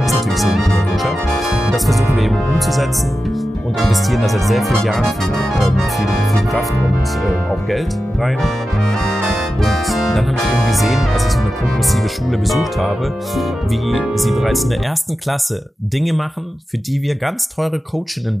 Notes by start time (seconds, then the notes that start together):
Already playing: D3 G#3 A#3 F4
0.07 A#2 C4 F5
0.12 G#4 D5 C6
0.27 D3 F3 A#3 G#4 D5 F5 A#5
0.37 G#2 D3 F3 G#3 F4 A#4 D5 G#5
0.55 D3 F3 A#3 G#4 D5 F5 A#5
0.66 G2 D3 F3 A#3 G#4 D5 F5 A#5
0.83 D3 F3 G#3 F4 A#4 D5 G#5
0.94 F2 C4 G#4 D5 F5 C6
1.13 D3 F3 A#3 G#4 D5 F5 A#5
1.23 D2 D3 F3 G#3 F4 A#4 D5 G#5
1.41 D3 F3 G#3 F4 A#4 D5 G#5, muted upright bass stroke
1.52 A#1
1.70 D3 F3 A#3 G#4 D5 F5 A#5, muted upright bass stroke
1.81 G#1 G#3 D4 F4 G#4 A#4 F5
2.09 G1
2.29 G#3 C4 D#4 F4 G#4 C5 F5
2.39 F1 D#3 C4
2.68 C2
2.96 A#1 D3 A#3
3.25 D2
3.55 D#2 C#3 G3 A#3 D#4
3.73 A#3 C#4 D#4 F4 A#4 C#5 F5
3.84 G2
4.02 A#3 C#4 D#4 G4 A#4 C#5 G5
4.12 A#2 G#3
4.16 F4 A#4 C#5 G#5
4.30 A#3 C#4 G4
4.34 D#4 A#4 C#5 G5
4.41 G#2 F4
4.46 C#4 G4 A#4 F5
4.60 A#3 C#4 D#4 G4 A#4 C#5 G5
4.69 G2 C4
4.73 G#4 C#5 F5 C6
4.87 C#3 G3 A#3 C#5 A#5
4.91 G4 D#5
4.98 D#2 G#3
5.02 F4 A#4 C#5 G#5
5.15 C#3 G3 A#3 G4, muted upright bass stroke
5.19 C#5 D#5 A#5
5.27 C#2 C#3 G3 A#3
5.31 G4 C#5 D#5 A#5
5.44 G#3
5.49 F4 A#4 C#5 G#5
5.55 C2 C4 C#5 F5
5.59 G#4 C6
5.74 C#3 G3 A#3 G4 C#5 D#5 A#5
5.84 A#1 D3 F3 G#3 F4
5.88 F4 A#4 D5 G#5
6.02 D3 F3 G#3 F4 A#4 D5 G#5
6.13 G#1
6.31 D3 F3 A#3 G#4 D5 F5 A#5
6.42 A#1 G#3 D4 F4 A#4 F5
6.46 D4 G#4
6.70 C2
6.89 A3 C4 D4 F4 A4 C5 F5
6.99 D2 D3 A3 C4 F4
7.28 F2
7.57 G2 F3 G#3 B3 G4
7.75 muted upright bass stroke
7.86 G#2
8.14 C3 D#3 A#3 C4
8.34 G3 A#3 C4 D4 G4 A#4 D5
8.43 A#2
8.63 D#3 G3 A#3 C4 D#4 G4 C5
8.72 G#2 G3 A#3 D#4
8.76 C4 G4 A#4 D#5
8.91 D#3 G3 A#3 G4 C5 D#5 A#5
9.00 G2
9.20 C3 D#3 A3 F4 C5 D#5 A5
9.30 F2 A3 F4
9.39 D#2
9.49 C2
9.59 D#2 C4 D#4 F4 G4 C5 D#5 G5
9.88 D2 A3 C4 D#4 F4 A4 C5 F5
10.16 C2
10.33 D3 F3 G#3 F4 A#4 D5 G#5, muted upright bass stroke
10.45 A#1 D3 G#3 A#3
10.73 G#1 G#3 D4 F4 G#4 A#4 F5
11.02 G1 D#3 F3 G3 B3 D#4 F4 G4 D#5
11.31 B1 F3 B3 D4 F4 G4 D5
11.49 F3 B3 D4 F4 G4 D5, muted upright bass stroke
11.60 C2 C3 D#3 G3 A#3 C4 D#4 G4 C5
11.78 D#3 G3 A#3 C4 D#4 G4 C5
11.88 G2
12.06 muted upright bass stroke
12.18 F2 D#3 F#3 A3 F4
12.46 A2 C4 F#4 A4 D#5
12.63 A#3 F4 G#4 C5, muted upright bass stroke
12.75 F2
12.95 G#3 D4 F4 A#4
13.04 G2 G#3 D4 F4 C5
13.23 A#3 F4 G#4 D5
13.34 F2 D3 G3 C4 F4
13.51 G#3 D4 F4 A#4
13.61 D#2 D#3 G#3 C4 G4
13.81 F3 A#3 D4 G#4
13.90 D2 D3 G3 C4 F4 A#4 D5 G#5
14.19 C2
14.48 A#1 D3 G3 C4 F4
14.77 G#1 D#3 G#3 C4 G4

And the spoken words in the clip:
ist natürlich so nicht in der Wirtschaft. Und das versuchen wir eben umzusetzen und investieren da seit sehr vielen Jahren viel, ähm, viel, viel Kraft und äh, auch Geld rein. Und dann habe ich eben gesehen, als ich so eine progressive Schule besucht habe, wie sie bereits in der ersten Klasse Dinge machen, für die wir ganz teure Coachinnen